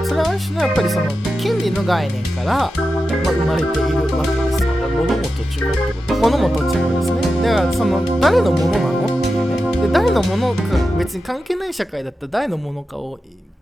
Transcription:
Already playing: F2 G4 A#4
0.09 ride
0.25 G2, kick, hi-hat pedal, ride
0.60 C5 D#5, ride
0.75 G#2 F3 G#3 D#4 G4, kick, ride
1.10 ride
1.25 A#2 F3 G#3 D#4 G4, kick, hi-hat pedal, ride
1.60 ride
1.75 G#2, kick, ride
2.09 ride
2.25 F2, kick, hi-hat pedal, ride
2.59 F2, ride
2.75 E2 E4 G4, kick, ride
3.09 A#3 C#4 E4 G#4, ride
3.13 C5
3.24 D2 G4 A#4, kick, hi-hat pedal, ride
3.59 D2 E4 G4, ride
3.74 C#2 E4 G4, kick, ride
4.09 C4, ride
4.13 E4
4.24 C2 E4 G4, kick, hi-hat pedal, ride
4.58 F4 A#4, kick, ride
4.74 A#1
5.09 A#3 C#4 G#4 C5, snare, ride
5.24 C#2, kick, hi-hat pedal, ride
5.58 G4 A#4, ride
5.73 C2 G#4 C5, kick, ride
5.91 A#1
6.07 G#1 A#3 C#4 D#4 G#4 C5, ride
6.12 C4
6.23 C#2, kick, hi-hat pedal, ride
6.57 C4 F4, ride
6.73 F2 F3 G#3 D#4 G4, kick, ride
7.08 ride
7.23 D#2 F3 G#3 D#4 G4, kick, hi-hat pedal, ride
7.57 ride
7.73 G2, kick, ride
7.90 F2
8.06 D#2, ride
8.22 F2, kick, hi-hat pedal, ride
8.57 snare, ride
8.73 C3 F3 G#3 D#4 G4, kick, ride
9.08 ride
9.23 G#2, kick, hi-hat pedal, ride
9.57 G#2, ride
9.73 D#2, kick, ride
10.08 ride
10.23 G2, kick, hi-hat pedal, ride
10.58 F3 G#3 D#4 G4, ride
10.73 F2 F3 G#3 D#4 F4 G4, kick, snare

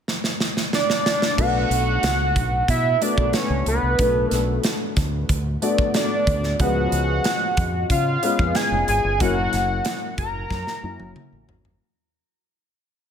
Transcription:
0.08 snare
0.24 snare
0.40 snare
0.57 snare
0.73 D5, snare
0.90 snare
1.06 snare
1.22 snare
1.37 B1 A3 B3 D4 F#4 B4 F#5, kick, crash
1.70 B1, closed hi-hat
2.03 C#2, snare, closed hi-hat
2.36 B1, kick, closed hi-hat
2.68 B2 E5, kick, closed hi-hat
3.01 A3 B3 D4 F#4 B4 D5, closed hi-hat
3.17 B1, kick
3.33 C#5, snare, closed hi-hat
3.50 C#2
3.66 C#2 B4, closed hi-hat
3.83 C2
3.99 B1 A3 B3 D4 F#4 B4, kick, closed hi-hat
4.31 B1 A4, snare, closed hi-hat
4.63 snare, closed hi-hat
4.96 D2, kick, snare, closed hi-hat
5.29 D2, kick, closed hi-hat
5.62 A3 B3 D4 F#4 D5, closed hi-hat
5.78 kick
5.94 D5, snare, closed hi-hat
6.27 D2, kick, closed hi-hat
6.43 snare
6.59 C#2 F3 G#3 B3 C#4 B4 F#5, kick, closed hi-hat
6.92 C#2, closed hi-hat
7.24 snare, closed hi-hat
7.57 F2, kick, closed hi-hat
7.90 C#3 F5, kick, closed hi-hat
8.23 G#3 B3 C#4 F4 B4, closed hi-hat
8.39 F2, kick
8.55 G#5, snare, closed hi-hat
8.72 F1
8.88 G#1 G#5, closed hi-hat
9.04 G1
9.20 F#1 F#3 A#3 C#4 E4 A#4 F#5, kick, closed hi-hat
9.53 F#1, snare, closed hi-hat
9.85 snare, closed hi-hat
10.18 F#1 A#5, kick, closed hi-hat
10.50 F#2, kick, snare
10.67 snare
10.83 F#2 F#3 A#3 C#4 E4 A#4
11.00 F#1, high tom
11.16 mid tom
11.32 A1
11.48 G#1, floor tom
11.65 G1, floor tom

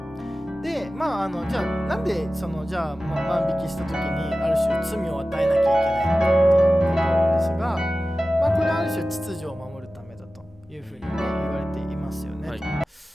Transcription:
Already playing: C2 C3 G3 A#3 D4 E4 G4 E5 G5
0.18 A#3
0.47 G3
0.76 A#3
1.04 D4
1.32 A#3
1.42 D2 F#3
1.50 A3
1.55 E4 D5
1.60 F#4 A4
3.00 B1
3.04 D3
3.09 A3
3.13 C#4 E5
3.18 B4 C#5
3.77 D2
3.81 F#3 A3
3.89 E4
3.94 B4 D5 F#5
4.31 E5
4.70 E4 F#4 B4
5.32 C#5
5.44 D5
5.56 E5
5.66 G#5
5.74 F#5
5.81 G#5
5.90 F#5
6.00 E2 E5
6.08 F#3 G#3 D5
6.21 F#4 G#4 C#5
6.58 D5
6.81 E2
6.85 F#3 G#3
6.93 F#4 E5
6.97 G#4 B4
7.77 B4 F#5
8.18 E5
8.45 G#2
8.49 G3
8.53 C4 D#4
8.61 G#4 C5 D#5
11.02 D2 F#3
11.10 A3 E4
11.18 F#4 A4 D5
12.62 B1 F#5
12.68 D3 A3
12.76 C#4
12.80 E5

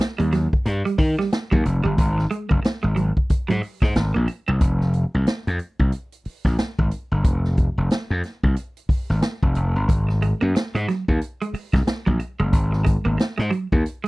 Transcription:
0.00 snare, closed hi-hat
0.18 D#2 G3, closed hi-hat
0.32 F#3, snare, closed hi-hat
0.53 kick
0.66 G2, closed hi-hat
0.85 G3, closed hi-hat
0.98 D#3, muted clean electric guitar stroke, kick, open hi-hat
1.19 G3, snare
1.33 snare, closed hi-hat
1.51 D#2 F#3, kick
1.64 F1, muted clean electric guitar stroke, closed hi-hat
1.84 G1 G3
1.98 G#1, kick, closed hi-hat
2.18 muted clean electric guitar stroke, snare
2.31 G#3, closed hi-hat
2.49 F#1 A#3, kick
2.62 muted clean electric guitar stroke, snare, closed hi-hat
2.83 G#1 G#3
2.96 F#3, closed hi-hat
3.17 kick
3.30 kick, closed hi-hat
3.48 G#2 F#3, closed hi-hat
3.62 muted clean electric guitar stroke, open hi-hat
3.82 G#2 G#3, kick, snare
3.96 G#1, snare, closed hi-hat
4.14 A#1 A#3
4.28 muted clean electric guitar stroke, closed hi-hat
4.48 C2 C4
4.61 F1, kick, closed hi-hat
4.81 snare
4.93 closed hi-hat
5.14 C2
5.27 snare, closed hi-hat
5.47 F2, closed hi-hat
5.59 closed hi-hat
5.79 C2, kick
5.92 closed hi-hat
6.12 closed hi-hat
6.25 muted slap bass stroke, open hi-hat
6.45 A#1, kick, snare
6.59 muted slap bass stroke, snare, closed hi-hat
6.79 G#1, kick
6.91 closed hi-hat
7.12 G1
7.24 F1, kick, closed hi-hat
7.45 snare
7.57 kick, closed hi-hat
7.78 F1
7.90 snare, closed hi-hat
8.10 F2
8.23 snare, closed hi-hat
8.43 C2, kick
8.56 closed hi-hat
8.77 closed hi-hat
8.89 muted slap bass stroke, kick, open hi-hat
9.10 G#1, snare
9.22 snare, closed hi-hat
9.43 F1, kick
9.55 F1, closed hi-hat
9.76 G1
9.89 G#1, kick, closed hi-hat
10.09 muted clean electric guitar stroke, snare
10.22 G#3, closed hi-hat
10.41 F#2 A#3
10.55 muted clean electric guitar stroke, muted slap bass stroke, snare, closed hi-hat
10.75 G#2 G#3, closed hi-hat
10.88 F#3, snare, closed hi-hat
11.08 D#2, kick
11.21 closed hi-hat
11.42 G#3, closed hi-hat
11.53 muted slap bass stroke, muted clean electric guitar stroke, open hi-hat
11.73 C2 G#3, kick, snare
11.87 snare, closed hi-hat
12.06 A#1 F#3, kick
12.20 muted clean electric guitar stroke, closed hi-hat
12.40 F#1 G#3
12.53 G#1, kick, closed hi-hat
12.72 muted clean electric guitar stroke, snare
12.85 G#3, kick, closed hi-hat
13.05 G#1 A#3
13.18 muted clean electric guitar stroke, muted slap bass stroke, snare, closed hi-hat
13.38 G#2 G#3, closed hi-hat
13.51 F#3, closed hi-hat
13.72 D#2, kick
13.86 closed hi-hat
14.04 G#3

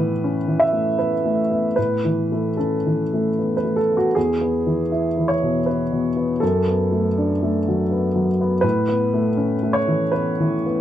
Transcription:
Already playing: A2 E3 B3 B4
0.24 C#4
0.48 E3
0.60 E5
0.73 A3
0.99 B3 B4
1.25 A3
1.50 B3
1.76 A2 B4
2.05 E3
2.32 A3
2.57 C#4 A4
2.87 E3
3.13 A3
3.39 B3
3.57 B4
3.65 A3
3.76 A4
3.92 B3
3.97 F#4
4.15 E2 G#4
4.41 B3
4.67 E3
4.92 E4
5.18 E3
5.28 C#5
5.42 B2
5.66 B3 B4
5.92 B2
6.17 B3
6.40 F#2 A4
6.68 B3
6.92 A3
7.18 D4
7.43 A3
7.68 F#3
7.91 B3
8.16 F#3
8.41 B3
8.61 A2 B4
8.89 B3
9.14 A3
9.37 C#4
9.63 A3
9.73 C#5
9.88 E3
10.12 B3 B4
10.40 E3
10.66 B3

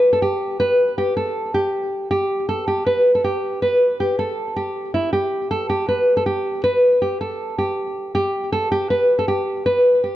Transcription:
Already playing: B4
0.13 A4
0.22 G4
0.60 B4
0.98 G4
1.17 A4
1.54 G4
2.11 G4
2.49 A4
2.68 G4
2.86 B4
3.15 A4
3.24 G4
3.62 B4
4.00 G4
4.19 A4
4.56 G4
4.94 E4
5.13 G4
5.51 A4
5.70 G4
5.88 B4
6.17 A4
6.26 G4
6.64 B4
7.02 G4
7.21 A4
7.58 G4
8.15 G4
8.52 A4
8.72 G4
8.90 B4
9.19 A4
9.28 G4
9.66 B4
10.04 G4

